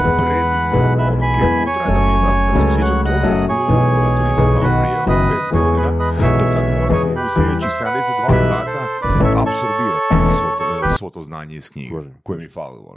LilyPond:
<<
  \new Staff \with { instrumentName = "Bandoneon" } { \time 4/4 \key e \major \tempo 4 = 131 <b' fis''>2 <b' e''>8 <gis'' b''>4 <cis'' gis''>8~ | <cis'' gis''>2 <cis'' fis''>8 <dis'' fis''>4 <gis' cis''>8~ | <gis' cis''>2 <fis' b'>4 <b' dis''>4 | <gis' cis''>8 <gis' b'>8 <b' dis''>8 <cis'' e''>4. <gis' cis''>8 <g' b'>8~ |
\key e \minor <g' b'>8 <c'' e''>8 <b' fis''>4 <b' e''>8. <a' c''>8. <b' d''>8 | <cis'' e''>8 <a' cis''>2~ <a' cis''>8 <a' cis''>8 <g' b'>8 | }
  \new Staff \with { instrumentName = "Grand piano" } { \clef bass \time 4/4 \key e \major <e, e gis b gis'>4. <b,, b, e gis b gis'>4. <e, e gis b gis'>8 r8 | <fis, fis a cis' a'>4. <cis, cis fis a cis' a'>4. <fis, fis a cis' a'>8 r8 | <b,, b, e gis b gis'>4. <b,, b, e gis b gis'>8 <b,, b, dis fis b fis'>8 r8 <fis,, fis, dis fis b fis'>8 r8 | <e, e gis b gis'>4. <b,, b, e gis b gis'>4. <e, e gis b gis'>8 r8 |
\key e \minor <e, e g b g'>8 r4. <b,, b, e g b g'>8 r4 r32 fis,,32 g,,32 gis,,32 | <a,, a, e a cis' a'>8 r4. <e,, e, e a cis' a'>8 r4 r32 e,32 f,32 r32 | }
  \new Staff \with { instrumentName = "Upright bass" } { \clef bass \time 4/4 \key e \major e,4~ e,16. r32 b,,4~ b,,16. r32 e,16. r8 r32 | fis,,4~ fis,,16. r32 cis,4~ cis,16. r32 fis,,16. r8 r32 | b,,4~ b,,16. r32 b,,16. r32 b,,16. r8 r32 fis,,16. r8 r32 | e,4~ e,16. r32 b,,4~ b,,16. r32 e,16. r8 r32 |
\key e \minor e,16. r4. r32 b,,16. r4 r16 fis,,32 g,,32 gis,,32 | a,,16. r4. r32 e,,16. r4 r16 e,,32 f,,32 r32 | }
>>